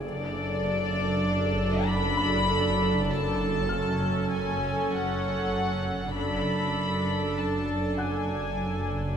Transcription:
<<
  \new Staff \with { instrumentName = "Grand piano" } { \time 5/4 \key d \lydian \tempo 4 = 98 <gis' gis''>2~ <gis' gis''>8 r4 b''4.~ | b''4 eis'''2. r4 | r2. <fis'' fis'''>2 | }
  \new Staff \with { instrumentName = "Violin section" } { \time 5/4 \key d \lydian d''2. b''2 | a''2 gis''4 fis''2 | b''2 a''4 gis''2 | }
  \new Staff \with { instrumentName = "Viola section" } { \time 5/4 \key d \lydian << { a'1~ a'4~ | a'1~ a'4 | a'1~ a'4 | } \\ { d'1~ d'4~ | d'4 cis'1 | d'1~ d'4 | } >> }
  \new Staff \with { instrumentName = "Cello section" } { \clef bass \time 5/4 \key d \lydian fis,1~ fis,4~ | fis,1~ fis,4 | fis,1~ fis,4 | }
  \new Staff \with { instrumentName = "Double bass section" } { \clef bass \time 5/4 \key d \lydian fis,,1~ fis,,4~ | fis,,1~ fis,,4 | fis,,1~ fis,,4 | }
  \new Staff \with { instrumentName = "Synth drone" } { \clef bass \time 5/4 \key d \lydian fis,,1~ fis,,4~ | fis,,1~ fis,,4 | fis,,1~ fis,,4 | }
>>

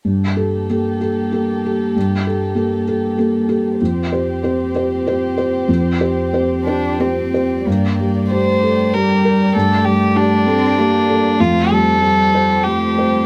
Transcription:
<<
  \new Staff \with { instrumentName = "Violin" } { \time 3/4 \key g \minor \tempo 4 = 96 r2. | r2. | r2. | r2. |
r4 c''4 bes'4 | a'8 g'8 d'2 | f'8 a'4. g'4 | }
  \new Staff \with { instrumentName = "Felt piano" } { \time 3/4 \key g \minor g,8 <g' a'>8 <bes g' a'>8 <g' a'>8 <bes g' a'>8 <g' a'>8 | g,8 <g' a'>8 <bes g' a'>8 <g' a'>8 <bes g' a'>8 <g' a'>8 | f,8 <g' c''>8 <c' g' c''>8 <g' c''>8 <c' g' c''>8 <g' c''>8 | f,8 <g' c''>8 <c' g' c''>8 <g' c''>8 <c' g' c''>8 <g' c''>8 |
g,8 g8 g'8 a'8 g'8 bes'8 | g,8 g8 g'8 a'8 g'8 a'8 | f,8 g8 g'8 c''8 g'8 c''8 | }
  \new Staff \with { instrumentName = "String section" } { \time 3/4 \key g \minor <bes g' a'>2.~ | <bes g' a'>2. | <c' g' c''>2.~ | <c' g' c''>2. |
<g g' d''>2.~ | <g g' d''>2. | <g g' c''>2. | }
  \new Staff \with { instrumentName = "Cello" } { \time 3/4 \key g \minor r2. | r2. | r2. | r4. d'8 c'4 |
bes4 a4 g4 | a4. c'8 bes4 | a4 g4 a4 | }
>>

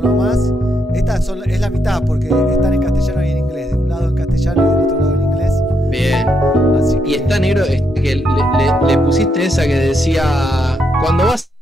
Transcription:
<<
  \new Staff \with { instrumentName = "FM electric piano" } { \time 4/4 \key fis \dorian \tempo 4 = 106 << { r1 | r1 | r2 r8. <e'' a''>16 <cis'' fis''>16 <gis' cis''>8 r16 | r2 r8 <a'' dis'''>16 <fis'' b''>16 <dis'' a''>16 <cis'' fis''>8 r16 |
r2. <fis'' b''>16 <gis'' cis'''>16 <gis'' dis'''>16 <b'' e'''>16 | } \\ { <b fis' gis' dis''>1 | <cis' fis' b' dis''>1 | <cis' e' fis' a' e''>2.~ <cis' e' fis' a' e''>8 <b dis' fis' a' dis''>8~ | <b dis' fis' a' dis''>2.~ <b dis' fis' a' dis''>8 <cis' e' gis' b' e''>8~ |
<cis' e' gis' b' e''>2.~ <cis' e' gis' b' e''>8 r8 | } >> }
  \new Staff \with { instrumentName = "Picked electric bass" } { \clef bass \time 4/4 \key fis \dorian gis,,8 gis,,8 gis,,8 a,,8. r16 gis,,8 gis,,8 gis,,8 | b,,8 b,,8 b,,8 cis,8. r16 b,,8 b,,8 b,,8 | fis,,8 r16 fis,,16 fis,,8 fis,,8 fis,,8 a,,8 fis,,8 fis,,8~ | fis,,8 r16 fis,,16 fis,,8 fis,,8 fis,,8 fis,,8 fis,,8 e,,8~ |
e,,8 r16 e,,16 e,,8 e,,8 e,,8 e,,8 e,,8 e,,8 | }
>>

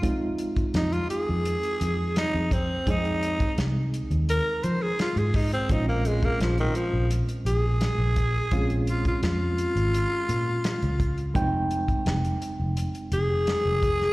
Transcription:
<<
  \new Staff \with { instrumentName = "Tenor saxophone" } { \time 4/4 \key f \minor \tempo 4 = 85 f'8 r8 ees'16 f'16 aes'4. ees'8 c'8 | ees'4 r4 bes'8 c''16 aes'16 f'16 aes'16 ees'16 c'16 | ees'16 bes16 aes16 bes16 f16 ees16 f8 r8 aes'4.~ | aes'8 f'16 f'16 f'2. |
r2 r8 aes'4. | }
  \new Staff \with { instrumentName = "Reed electric piano" } { \time 4/4 \key f \minor <aes c' ees' f'>1 | <aes c' ees' aes'>1 | <aes c' des' f'>1 | <aes c' des' f'>1 |
<aes c' ees' g''>1 | }
  \new Staff \with { instrumentName = "Fingered electric bass" } { \clef bass \time 4/4 \key f \minor f,4 f,8 r16 f,8 r16 f,8. f,8. | f,4 c,8. ees,8 r16 f8 r16 aes,8. | bes,,4 bes,,8 r16 bes,,8 r16 bes,,8. bes,,8. | bes,,4 f,8. aes,,8 r16 bes,8 r16 des,8. |
f,,4 f,,8 r16 f,,8 r16 f,,8. f,,8. | }
  \new DrumStaff \with { instrumentName = "Drums" } \drummode { \time 4/4 <hh bd>8 hh16 <hh bd>16 <hh sn>16 hh16 hh8 hh16 hh16 hh8 <hh sn>8 <hh bd>8 | <hh bd>16 hh16 hh16 <hh bd>16 <hh sn>8 hh16 hh16 hh8 hh8 <hh sn>16 hh16 <hho bd>16 hh16 | <hh bd>8 hh16 <hh bd>16 <hh sn>16 hh16 hh8 hh16 hh16 hh8 <hh sn>8 <hh bd>8 | <hh bd>16 hh16 hh16 <hh bd>16 <hh sn>8 hh16 hh16 hh8 hh8 <hh sn>16 hh16 <hh bd>16 hh16 |
<hh bd>8 hh16 <hh bd>16 <hh sn>16 hh16 hh8 hh16 hh16 hh8 <hh sn>8 <hh bd>16 sn16 | }
>>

